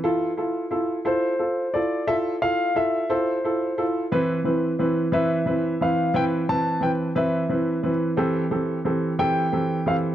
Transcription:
X:1
M:6/8
L:1/8
Q:3/8=59
K:Flyd
V:1 name="Grand piano"
z3 c2 d | e f e c2 z | z3 e2 f | g a g e2 z |
z3 g2 f |]
V:2 name="Upright piano"
[EFA] [EFA] [EFA] [EFA] [FA] [EFA] | [EFA] [EFA] [EFA] [EFA] [EFA] [EFA] | [E,CEB] [E,CEB] [E,CEB] [E,CEB] [E,CEB] [E,CEB] | [E,CEB] [E,CEB] [E,CEB] [E,CEB] [E,CEB] [E,CEB] |
[E,CGA] [E,CGA] [E,CGA] [E,CGA] [E,CGA] [E,CGA] |]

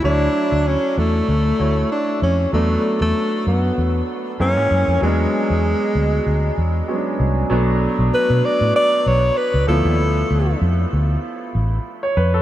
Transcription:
X:1
M:4/4
L:1/16
Q:"Swing 16ths" 1/4=96
K:Dlyd
V:1 name="Alto saxophone"
D4 C2 A,6 D2 C2 | A,3 A,3 B,4 z2 C4 | G,12 z4 | z4 B2 d2 d2 c2 B2 A2- |
A4 z12 |]
V:2 name="Grand piano"
z16 | z16 | z16 | z16 |
z12 z c B A |]
V:3 name="Grand piano"
[F,A,Ec]8- [F,A,Ec]2 [A,EFc]6 | [F,A,B,D]12 [E,G,^A,C]4 | [F,G,B,D]12 [F,G,B,CD]4 | [F,A,B,D]12- [F,A,B,D]2 [=F,A,B,E]2- |
[=F,A,B,E]12- [F,A,B,E]2 z2 |]
V:4 name="Fingered electric bass" clef=bass
D,,2 z D,,2 z E,,2 D,,2 D,,2 z2 =F,,2 | E,,2 z E,, z2 F,,2 E,,2 z2 F,, G,, F,, =F,, | E,,2 z E,,2 z D,,2 D,,2 E,,2 z2 =C,,2 | B,,,3 B,,, z B,, z A,, z2 B,,,2 z C,, D,, ^D,, |
D,,2 D,,2 =F,,2 D,,2 z2 A,,,2 z2 F,,2 |]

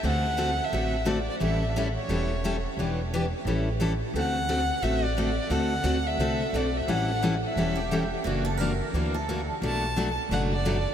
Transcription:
X:1
M:4/4
L:1/16
Q:"Swing" 1/4=175
K:D
V:1 name="Violin"
f6 e6 d2 d2 | e4 z2 c8 z2 | z16 | f8 e2 d6 |
f6 e6 d2 e2 | f4 z2 e8 z2 | z16 | a6 z2 f2 d4 z2 |]
V:2 name="Steel-string acoustic guitar"
z16 | z16 | z16 | z16 |
z16 | z8 z2 G6 | F2 A2 ^A6 =A4- A z | z16 |]
V:3 name="Steel-string acoustic guitar"
[D,A,=CFA]2 z2 [D,A,CFA] z3 [D,A,CFA]2 z2 [D,A,CFA] z3 | [E,G,CEA]2 z2 [E,G,CEA] z3 [E,G,CEA]2 z2 [E,G,CEA] z3 | [E,B,DG]2 z2 [E,B,DG] z3 [E,G,CEA]2 z2 [E,G,CEA] z3 | [D,A,=CFA]2 z2 [D,A,CFA] z3 [D,A,CFA]2 z2 [D,A,CFA] z3 |
[D,A,=CFA]2 z2 [D,A,CFA] z3 [D,A,CFA]2 z2 [D,A,CFA] z3 | [E,G,CEA]2 z2 [E,G,CEA] z3 [E,G,CEA]2 z2 [E,G,CEA] z3 | [E,^A,DF]2 z2 [E,A,DF] z3 [E,A,DF]2 z2 [E,A,DF] z3 | [B,,F,A,DF]2 z2 [B,,F,A,DF] z3 [B,,F,A,DF]2 z2 [B,,F,A,DF] z3 |]
V:4 name="Upright bass" clef=bass
D,,8 A,,,8 | A,,,8 E,,,8 | E,,,8 A,,,8 | D,,8 A,,,8 |
D,,4 D,,4 =C,,4 B,,,4 | A,,,8 E,,,8 | F,,,8 D,,8 | B,,,8 F,,,8 |]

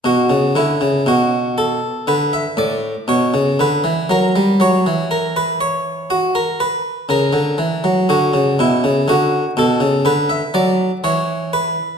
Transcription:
X:1
M:4/4
L:1/16
Q:1/4=60
K:Bm
V:1 name="Harpsichord"
F2 E2 F2 A2 B e d2 c2 B2 | ^A2 c2 A B c2 F A B2 A4 | F2 E2 F2 A2 B e d2 c2 B2 |]
V:2 name="Harpsichord" clef=bass
B,, C, D, C, B,,4 D,2 A,,2 B,, C, D, E, | F, G, F, E,8- E, C, D, E, F, | D, C, B,, C, D,2 B,, C, D,2 F,2 E,4 |]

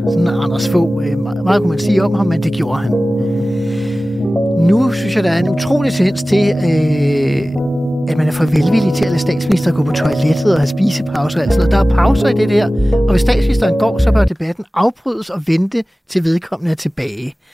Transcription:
X:1
M:4/4
L:1/16
Q:"Swing 16ths" 1/4=84
K:Dblyd
V:1 name="Kalimba"
B8 A8 | B8 d6 z2 | z16 | z16 |
B4 A4 B4 d4 |]
V:2 name="Tine electric piano"
[B,,A,Dc]2 z [B,,A,Dc]4- [B,,A,Dc] z2 [B,,A,Dc]4- [B,,A,Dc] z | [B,,A,Dc]4- [B,,A,Dc] z2 [B,,A,DG]6 z [D,_C_Fe]2- | [D,_C_Fe]2 z [D,CFe]4- [D,CFe] z2 [D,CF_c]4- [D,CFc] z | [D,_CE_F_c]4- [D,CEFc] z2 [D,CFde]6 z3 |
[B,,A,Dc]2 z [B,,A,DF]6 z6 z |]
V:3 name="Sub bass" clef=bass
z16 | z16 | z16 | z16 |
B,,,4 z3 G,,,4- G,,, z2 _C,,2 |]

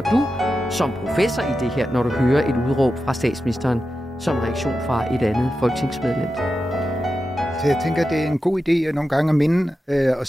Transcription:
X:1
M:6/8
L:1/16
Q:3/8=58
K:Emix
V:1 name="Grand piano"
[cg]2 [Acf]4 e2 [FBd]4 | [EGB]8- [EGB]2 z2 | [=GAc] d e2 f2 ^g2 f2 e2 | [AB^d]2 e2 f2 [Beg]2 f2 e2 |]
V:2 name="Grand piano" clef=bass
F,,,2 [F,A,C]4 D,,2 [F,B,]4 | [E,,,E,,]2 [G,B,]6 [G,B,]4 | [E,,,E,,]2 [=G,A,C]4 D,,2 [F,A,C]4 | [F,,,F,,]2 [F,A,B,]4 E,,2 [G,B,]4 |]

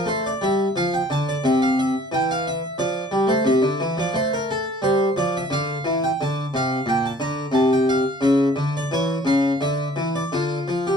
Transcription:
X:1
M:4/4
L:1/16
Q:1/4=87
K:F
V:1 name="Harpsichord"
c d e2 f g a d e f e2 g f e2 | d3 c e3 d c B A2 c2 d e | [K:Dm] f3 g a2 f2 g a b2 a g f2 | e3 d ^c2 f2 e3 d F3 G |]
V:2 name="Harpsichord" clef=bass
A,2 G,2 F,2 D,2 C,4 E,4 | F,2 G, A, C, D, E, F, A,4 G,2 F,2 | [K:Dm] D,2 E,2 D,2 C,2 B,,2 D,2 C,4 | ^C,2 D,2 E,2 C,2 D,2 E,2 D,2 F,2 |]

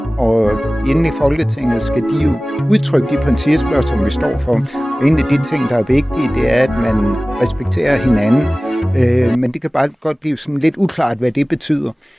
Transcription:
X:1
M:4/4
L:1/16
Q:1/4=77
K:F#m
V:1 name="Analog polysynth"
z2 [A,CEGc]3 [A,CEGB] z2 [A,CEGc]2 [A,CEGe]2 [A,CEGc] z2 [B,C^EGc]- | [B,C^EGc]2 [B,CEGc]3 [B,CEGB] z2 [B,CEGc]2 [B,CEG^e]2 [B,CEGc] z2 [A,C=EFc]- | [A,CEFc]2 [A,CEFc]3 [A,CEFB] z2 [A,CEFc]2 [A,CEFe]2 [A,CEFc] z2 [G,DEFc] |]
V:2 name="FM bass" clef=bass
A,,, z E,,, A,,,2 z A,,, A,, A,,, A,,, z E,, z C,2 z | C,, z B,,, C,,2 z C,, C, z2 C,, C, z2 F,,, z | F,,, z E,,, F,,,2 z F,,, F,, F,,, F,,, z E,, z F,,2 z |]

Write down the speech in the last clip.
Og inde i Folketinget skal de jo udtrykke de principper, som vi står for. Og en af de ting, der er vigtige, det er, at man respekterer hinanden. Øh, men det kan bare godt blive sådan lidt uklart, hvad det betyder.